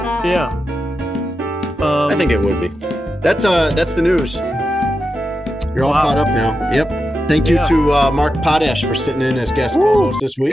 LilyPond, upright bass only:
\new Staff \with { instrumentName = "Upright bass" } { \clef bass \time 4/4 \key g \mixolydian \tempo 4 = 188 g,,4. c,4. f,4~ | f,4. f,4. d,4~ | d,4. g,,4. g,,4~ | \key g \major g,,4. d,4. g,,4~ |
g,,4. d,4 a,,8 g,,4~ | g,,4. d,4. g,,4~ | g,,4. d,4 a,,8 g,,4~ | g,,4. d,4. g,,4 | }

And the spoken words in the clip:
Yeah. Um, I think it would be. That's uh that's the news. You're all Wow. caught up now. Yep. Thank you Yeah. to uh, Mark Potash for sitting in as guest co-host this week.